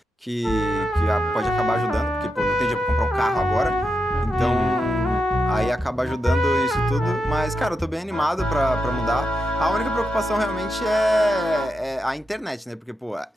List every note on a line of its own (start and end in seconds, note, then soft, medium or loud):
0.45 0.78 A1 medium
0.45 0.94 A4 medium
0.72 0.83 E3 soft
0.72 0.83 A3 soft
0.72 0.83 C#4 medium
0.93 1.27 E2 medium
0.93 1.41 G#4 medium
1.22 1.32 E3 medium
1.22 1.32 A3 soft
1.22 1.32 C#4 medium
1.42 1.76 A1 medium
1.42 1.91 F#4 medium
1.71 1.80 F#3 medium
1.71 1.80 A3 soft
1.71 1.81 D4 medium
1.90 2.24 D2 medium
1.90 2.28 D4 medium
2.18 2.29 F#3 medium
2.18 2.28 A3 medium
2.18 2.28 D4 medium
2.37 2.71 G1 medium
2.37 2.73 B4 loud
2.67 2.77 G3 medium
2.67 2.77 B3 soft
2.67 2.77 D4 medium
2.75 3.13 B4 medium
2.88 3.19 D2 medium
3.12 3.25 G3 medium
3.12 3.25 B3 medium
3.12 3.25 D4 medium
3.12 3.35 G4 medium
3.34 3.53 F#1 medium
3.34 3.85 F#4 medium
3.62 3.83 G#1 medium
3.62 3.73 F#3 medium
3.62 3.73 B3 medium
3.62 3.73 D4 medium
3.83 4.08 F#1 medium
3.83 4.25 G#4 medium
4.11 4.31 E1 medium
4.11 4.21 F#3 medium
4.11 4.22 B3 soft
4.11 4.22 D4 medium
4.26 4.32 G#4 medium
4.31 4.65 E1 medium
4.31 4.80 F#4 medium
4.58 4.69 G#3 medium
4.58 4.69 B3 soft
4.58 4.70 E4 medium
4.79 5.13 B1 medium
4.79 5.07 E4 medium
5.06 5.17 G#3 medium
5.06 5.18 B3 soft
5.06 5.18 E4 medium
5.06 5.77 F#4 medium
5.31 5.62 B1 medium
5.56 5.66 F#3 medium
5.56 5.66 B3 soft
5.56 5.66 D#4 medium
5.78 6.09 D#2 medium
6.03 6.14 F#3 medium
6.03 6.14 B3 medium
6.03 6.14 D#4 medium
6.25 6.57 E2 medium
6.25 6.73 B4 loud
6.51 6.62 G#3 medium
6.51 6.62 B3 medium
6.51 6.62 E4 medium
6.71 7.07 A#1 medium
6.71 6.91 G#4 medium
6.92 7.00 B4 medium
6.99 7.11 G#3 medium
6.99 7.12 B3 medium
6.99 7.11 E4 medium
6.99 7.78 A4 medium
7.24 7.60 A1 medium
7.54 7.65 A3 medium
7.54 7.65 C#4 medium
7.54 7.65 E4 medium
7.79 8.18 E2 medium
8.10 8.23 A3 medium
8.10 8.23 C#4 medium
8.10 8.23 E4 medium
8.38 12.34 A1 medium
8.38 11.63 A3 medium
8.38 11.63 C#4 medium
8.38 11.63 E4 medium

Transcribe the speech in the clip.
que, que pode acabar ajudando, porque, pô, não tem dinheiro pra comprar um carro agora. Então, uhum. aí acaba ajudando isso tudo. Mas, cara, eu tô bem animado pra, pra mudar. A única preocupação realmente é, é a internet, né? Porque, pô,